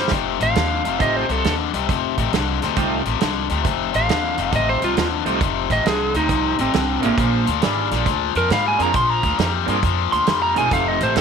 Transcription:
Already playing: overdriven electric guitar G3, lead electric guitar C5
0.08 upright bass F1, overdriven electric guitar F2, kick, snare, closed hi-hat
0.12 overdriven electric guitar C3
0.40 upright bass A1, overdriven electric guitar F2 C3, lead electric guitar F5, closed hi-hat
0.55 upright bass D#2, overdriven electric guitar F2 D3, snare, closed hi-hat
0.84 upright bass F1, overdriven electric guitar F2 C3, closed hi-hat
0.99 upright bass A1, overdriven electric guitar F2 C3, tonewheel organ A3 C4 D#4 F4 G4, lead electric guitar D#5, kick, closed hi-hat
1.17 lead electric guitar C5
1.28 upright bass C2, overdriven electric guitar F2 C3, lead electric guitar A4, closed hi-hat
1.44 upright bass D#2, overdriven electric guitar F2 D3, snare, closed hi-hat
1.73 upright bass C2, overdriven electric guitar F2 C3, closed hi-hat
1.88 upright bass F1, overdriven electric guitar F2 C3, kick, closed hi-hat
2.18 upright bass A1, overdriven electric guitar F2 C3, kick, closed hi-hat
2.33 upright bass C2, overdriven electric guitar F2 D3, snare, closed hi-hat
2.62 upright bass D2, overdriven electric guitar F2 C3, snare, closed hi-hat
2.76 upright bass C2, overdriven electric guitar F2 C3, tonewheel organ A3 C4 D#4 F4 G4, kick, closed hi-hat
3.05 upright bass A1, overdriven electric guitar F2 C3, closed hi-hat
3.20 upright bass C2, overdriven electric guitar F2 D3, snare, closed hi-hat
3.50 upright bass D2, overdriven electric guitar F2 C3, closed hi-hat
3.63 upright bass F1, overdriven electric guitar F2 C3, kick, closed hi-hat
3.92 upright bass A1, overdriven electric guitar F2 C3, lead electric guitar F5, closed hi-hat
4.08 upright bass D#2, overdriven electric guitar F2 D3, snare, closed hi-hat
4.37 upright bass F1, overdriven electric guitar F2 C3, closed hi-hat
4.52 upright bass A1, overdriven electric guitar F2 C3, lead electric guitar D#5, kick, closed hi-hat
4.69 lead electric guitar C5
4.81 upright bass C2, overdriven electric guitar F2 C3, lead electric guitar F4, closed hi-hat
4.96 upright bass D#2, overdriven electric guitar F2 D3, snare, closed hi-hat
5.25 upright bass C2, overdriven electric guitar F2 C3, tonewheel organ A3 C4 D#4 F4 G4, closed hi-hat
5.41 upright bass F1, overdriven electric guitar F2 C3, kick, closed hi-hat
5.70 upright bass A1, overdriven electric guitar F2 C3, lead electric guitar D#5, kick, closed hi-hat
5.85 upright bass C2, overdriven electric guitar F2 D3, lead electric guitar G#4, snare, closed hi-hat
6.14 upright bass D2, overdriven electric guitar F2 C3, lead electric guitar D#4, closed hi-hat
6.29 upright bass C2, overdriven electric guitar F2 C3, kick, closed hi-hat
6.58 upright bass A1, overdriven electric guitar F2 C3, lead electric guitar C4, closed hi-hat
6.73 upright bass C2, overdriven electric guitar F2 D3, snare, closed hi-hat
7.01 upright bass A1, overdriven electric guitar F2 C3, tonewheel organ A#3 C4 D4 F4 G#4, closed hi-hat
7.06 lead electric guitar A#3
7.17 upright bass A#1, overdriven electric guitar A#2 F3, saxophone section D4 G#4 C5, kick, closed hi-hat
7.46 upright bass D2, overdriven electric guitar A#2 F3, closed hi-hat
7.61 upright bass G#1, overdriven electric guitar A#2 G3, saxophone section D4 G#4 D5, snare, closed hi-hat
7.91 upright bass A#1, overdriven electric guitar A#2 F3, snare, closed hi-hat
8.06 upright bass D2, overdriven electric guitar A#2 F3, kick, closed hi-hat
8.35 upright bass F2, overdriven electric guitar A#2 F3, lead electric guitar A#4, closed hi-hat
8.50 upright bass G#2, overdriven electric guitar A#2 G3, lead electric guitar F5, snare, closed hi-hat
8.68 lead electric guitar G#5
8.78 upright bass F2, overdriven electric guitar A#2 F3, tonewheel organ A#3 C4 D4 F4 G#4, closed hi-hat
8.82 lead electric guitar A#5
8.94 upright bass A#1, overdriven electric guitar A#2 F3, lead electric guitar C6, kick, closed hi-hat
9.10 lead electric guitar A#5
9.23 upright bass D2, overdriven electric guitar A#2 F3, kick, closed hi-hat
9.38 upright bass F2, overdriven electric guitar A#2 G3, snare, closed hi-hat
9.65 upright bass G2, overdriven electric guitar A#2 F3, tonewheel organ A#3 C4 D4 F4 G#4, closed hi-hat
9.83 upright bass F2, overdriven electric guitar A#2 F3, kick, closed hi-hat
10.12 upright bass D2, overdriven electric guitar A#2 F3, lead electric guitar C6, closed hi-hat
10.27 upright bass F2, overdriven electric guitar A#2 G3, snare, closed hi-hat
10.42 lead electric guitar A#5
10.55 upright bass E1, overdriven electric guitar A#2 F3, tonewheel organ A3 C4 D#4 F4 G4, lead electric guitar G#5, closed hi-hat
10.70 upright bass F1, overdriven electric guitar F2 C3, saxophone section D#4 G4 A4, lead electric guitar F5, kick, closed hi-hat
10.88 lead electric guitar D#5
11.00 upright bass A1, overdriven electric guitar F2 C3, lead electric guitar C5, closed hi-hat
11.15 upright bass D#2, overdriven electric guitar F2 D3, saxophone section D#4 G4 C5, snare, closed hi-hat

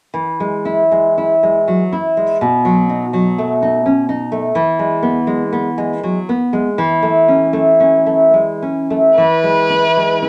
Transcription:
0.14 nylon-string guitar E3
0.40 nylon-string guitar G#3
0.65 nylon-string guitar E4
0.92 nylon-string guitar G#3
1.18 nylon-string guitar E4
1.43 nylon-string guitar G#3
1.68 nylon-string guitar F#3
1.92 nylon-string guitar E4
2.17 nylon-string guitar G#3
2.41 nylon-string guitar B2
2.65 nylon-string guitar F#3
2.89 nylon-string guitar D#4
3.13 nylon-string guitar F#3
3.38 nylon-string guitar A3
3.62 nylon-string guitar D#4
3.86 nylon-string guitar C#4
4.09 nylon-string guitar D#4
4.32 nylon-string guitar A3
4.55 nylon-string guitar E3
4.79 nylon-string guitar G#3
5.03 nylon-string guitar B3
5.27 nylon-string guitar G#3
5.53 nylon-string guitar B3
5.78 nylon-string guitar G#3
6.03 nylon-string guitar F#3
6.29 nylon-string guitar B3
6.53 nylon-string guitar G#3
6.78 nylon-string guitar E3
7.03 nylon-string guitar A3
7.28 nylon-string guitar C#4
7.53 nylon-string guitar A3
7.80 nylon-string guitar C#4
8.06 nylon-string guitar A3
8.34 nylon-string guitar G#3
8.62 nylon-string guitar C#4
8.90 nylon-string guitar A3
9.17 nylon-string guitar E3, violin B4
9.44 nylon-string guitar G#3
9.70 nylon-string guitar E4
9.97 nylon-string guitar G#3
10.22 nylon-string guitar E4

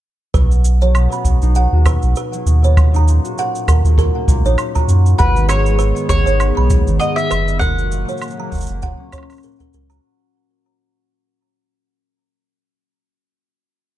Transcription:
0.34 sub bass B1, harp B2, kalimba B4, kick, cabasa
0.51 cabasa
0.65 cabasa
0.81 harp F#3, kalimba C#5, cabasa
0.95 harp B2, cabasa, low woodblock
1.12 harp B3, kalimba B5, cabasa
1.25 sub bass B1, harp B2, kick, cabasa
1.42 sub bass B1, harp D#4, cabasa
1.55 harp B2, kalimba F#5, cabasa
1.72 sub bass D#2, harp F#4
1.86 harp B2, kalimba B4, kick, cabasa, low woodblock
2.02 sub bass B1, cabasa
2.16 kalimba B4, cabasa
2.33 harp F#3, cabasa
2.46 sub bass D#2, harp B2, cabasa
2.64 harp B3, kalimba C#5, cabasa
2.77 harp A#2, kick, cabasa, low woodblock
2.94 harp D#4, kalimba A#5, cabasa
3.08 harp A#2, cabasa
3.24 harp F#4, cabasa
3.37 harp A#2, kalimba F#5, cabasa
3.55 cabasa
3.68 sub bass D#2, kalimba A#4, kick, cabasa, low woodblock
3.84 sub bass D#2, harp F#3, cabasa
3.98 harp A#2, kalimba A#4, kick, cabasa
4.15 harp A#3
4.28 sub bass C#2, harp A#2, kick, cabasa
4.45 sub bass A#1, harp D#4, kalimba C#5, cabasa
4.58 harp A#2, cabasa, low woodblock
4.75 harp F#4, kalimba A#5, kick, cabasa
4.88 sub bass F#2, harp A#2, cabasa
5.06 cabasa
5.18 sub bass G#1, analog synth pad D#3 G#3 B3, mandolin B4, kalimba F#5, kick, cabasa
5.36 harp D#3, cabasa
5.49 harp G#2, kalimba B4, mandolin C#5, cabasa, low woodblock
5.66 harp G#3, cabasa
5.79 harp G#2, kalimba B4, cabasa
5.96 harp B3, cabasa
6.09 sub bass G#1, harp G#2, mandolin C#5, kick, cabasa
6.26 sub bass G#1, harp D#4, kalimba C#5, cabasa
6.40 harp G#2, cabasa, low woodblock
6.57 sub bass B1, kalimba B5
6.70 kick, cabasa
6.87 sub bass G#1, harp D#3, cabasa
7.00 harp G#2, mandolin D#5, kalimba F#5, cabasa
7.16 harp G#3, mandolin E5, cabasa
7.31 sub bass F#1, harp G#2, kalimba B4, cabasa, low woodblock
7.48 harp B3, cabasa
7.59 harp A#2, analog synth pad C#3 F#3 A#3, kalimba A#4, mandolin F#5, kick, cabasa
7.78 harp F#4, cabasa
7.92 harp A#2, cabasa
8.09 kalimba C#5, cabasa
8.17 cabasa
8.22 cabasa, low woodblock
8.28 cabasa
8.30 cabasa
8.40 harp F#3, kalimba A#5
8.52 sub bass F#1, harp A#2, kick, cabasa
8.55 cabasa
8.58 cabasa
8.61 cabasa
8.63 cabasa
8.66 cabasa
8.69 sub bass F#1, harp A#3, cabasa
8.82 harp A#2, kalimba F#5, kick, cabasa
9.00 harp C#4
9.13 harp A#3, kalimba C#5, kick, cabasa, low woodblock
9.18 low woodblock
9.23 low woodblock
9.30 harp A#4, cabasa, low woodblock
9.33 cabasa, low woodblock
9.36 cabasa, low woodblock
9.40 cabasa
9.43 harp A#2, kalimba A#4, cabasa
9.52 cabasa
9.56 cabasa
9.60 kalimba A#4, kick, cabasa
9.73 sub bass C#2, kalimba A#4, cabasa
9.90 harp F#4, kalimba A#5, cabasa

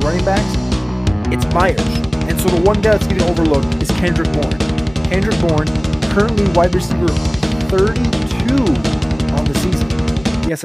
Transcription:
0.01 picked electric bass B1, kick, crash
0.19 kick, crash
0.36 picked electric bass B1, kick, snare, crash
0.54 picked electric bass B1, kick, crash
0.72 picked electric bass B1, kick, snare
0.88 picked electric bass B1
1.07 picked electric bass G#2, kick, mid tom
1.24 picked electric bass B2, floor tom
1.42 picked electric bass D#2, kick, ride
1.51 kick
1.60 kick, ride
1.69 kick
1.78 picked electric bass D#2, kick, snare, ride
1.87 kick
1.95 kick, ride
2.04 kick
2.13 picked electric bass D#2, kick, ride
2.21 kick
2.30 picked electric bass D#2, kick, ride
2.39 kick
2.48 picked electric bass D#2, kick, snare, ride
2.57 kick
2.66 picked electric bass A#1, kick, ride
2.74 kick
2.83 picked electric bass D#2, kick, ride
2.92 kick
3.01 picked electric bass D#2, kick, ride
3.10 kick
3.19 picked electric bass D#2, kick, snare, ride
3.28 kick
3.37 picked electric bass D#2, kick, ride
3.45 kick
3.54 picked electric bass D#2, kick, ride
3.63 kick
3.72 kick, ride
3.81 kick
3.89 picked electric bass A#1, kick, snare, ride
3.98 kick
4.07 picked electric bass D#2, kick, ride
4.16 kick
4.25 picked electric bass D#2, kick, ride
4.34 kick
4.43 kick, ride
4.51 kick
4.60 picked electric bass D#2, kick, snare, ride
4.69 kick
4.78 kick, ride
4.87 kick
4.96 picked electric bass D#2, kick, ride
5.05 kick
5.13 picked electric bass D#2, kick, ride
5.22 kick
5.31 picked electric bass D#2, kick, snare, ride
5.40 kick
5.49 picked electric bass A#1, kick, ride
5.58 kick
5.67 picked electric bass D#2, kick, ride
5.76 kick
5.84 picked electric bass D#2, kick, ride
5.93 kick
6.02 picked electric bass D#2, kick, snare, ride
6.11 kick
6.20 picked electric bass D#2, kick, ride
6.29 kick
6.38 picked electric bass D#2, kick, ride
6.46 kick
6.55 kick, ride
6.64 kick
6.73 picked electric bass A#1, kick, high tom
6.90 picked electric bass D#2, floor tom
7.08 picked electric bass D#2, kick, crash
7.17 kick
7.25 kick, ride
7.34 kick
7.43 picked electric bass D#2, kick, snare, ride
7.52 kick
7.61 kick, ride
7.69 kick
7.78 picked electric bass D#2, kick, ride
7.87 kick
7.96 picked electric bass D#2, kick, ride
8.05 kick
8.13 picked electric bass D#2, kick, snare, ride
8.22 kick
8.31 picked electric bass A#1, kick, ride
8.40 kick
8.48 picked electric bass D#2, kick, ride
8.58 kick
8.66 picked electric bass D#2, kick, ride
8.75 kick
8.84 picked electric bass D#2, kick, snare, ride
8.93 kick
9.02 picked electric bass D#2, kick, ride
9.11 kick
9.20 picked electric bass D#2, kick, ride
9.29 kick
9.37 kick, ride
9.46 kick
9.55 picked electric bass A#1, kick, snare, ride
9.63 kick
9.72 picked electric bass D#2, kick, ride
9.81 kick
9.90 picked electric bass D#2, kick, ride
9.99 kick
10.08 kick, ride
10.16 kick
10.25 picked electric bass D#2, kick, snare, ride
10.34 kick
10.43 kick, ride

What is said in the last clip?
running backs, it's Meyers. And so the one guy that's getting overlooked is Kendrick Bourne. Kendrick Bourne currently wide receiver 32 on the season. Yes,